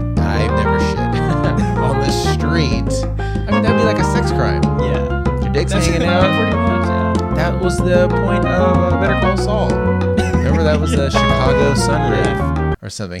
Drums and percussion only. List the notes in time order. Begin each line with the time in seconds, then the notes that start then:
0.01 high bongo, high conga
0.17 high bongo, low bongo, high conga
0.33 high bongo, high conga
0.49 high bongo, high conga
0.65 high conga
0.81 high bongo, high conga
0.97 high bongo, high conga
1.13 high bongo, high conga
1.28 high bongo, high conga
1.44 high bongo, low bongo, high conga
1.60 high bongo, high conga
1.76 high bongo, high conga
1.93 high conga
2.08 high bongo, high conga
2.24 high bongo, high conga
2.40 high bongo, high conga
2.56 low bongo, high conga
2.71 low bongo, high conga
2.87 low bongo, high conga
3.03 high bongo, high conga
3.20 high conga
3.35 high bongo, high conga
3.51 high conga
3.67 high bongo, high conga, low conga
3.83 high conga, low conga
3.99 high bongo, low bongo, high conga
4.15 high conga
4.30 high bongo, high conga
4.46 high bongo, high conga
4.62 high bongo, high conga
4.79 high bongo, high conga
4.95 high bongo, high conga
5.10 high bongo, high conga
5.25 high bongo, low bongo, high conga
5.42 high conga
5.58 high bongo, high conga
5.74 high conga
5.89 high bongo, high conga
6.06 high conga
6.20 high bongo, high conga, low conga
6.37 high conga
6.52 high bongo, low bongo, high conga
6.67 high conga
6.83 high bongo, high conga
6.99 high bongo, high conga
7.15 high bongo, high conga
7.31 high bongo, high conga
7.47 high bongo, high conga
7.63 high bongo, high conga
7.78 low bongo, high conga
7.94 low bongo, high conga
8.10 high bongo, high conga
8.26 high conga
8.43 high bongo, high conga
8.58 high conga
8.74 high bongo, high conga, low conga
8.90 high conga, low conga
9.06 high bongo, low bongo, high conga
9.22 high conga
9.38 high bongo, high conga
9.54 high bongo, high conga
9.70 high bongo, high conga
9.86 high bongo, high conga
10.01 high bongo, high conga
10.18 high bongo, high conga
10.33 high bongo, low bongo, high conga
10.49 high conga
10.65 high bongo, high conga
10.81 high conga
10.97 high bongo, high conga
11.13 high conga
11.29 high bongo, high conga, low conga
11.46 high conga, low conga
11.61 high bongo, low bongo, high conga
11.76 high conga
11.93 high bongo, high conga
12.09 high bongo, high conga
12.25 high bongo, high conga
12.40 high bongo, high conga
12.56 high bongo, high conga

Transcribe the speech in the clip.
I've never shit on the street. I mean, that'd be like a sex crime. Yeah. Your dick's That's hanging out. Pretty much, yeah. That was the point of uh, Better Call Saul. Remember that was the Chicago sunroof Yeah. or something.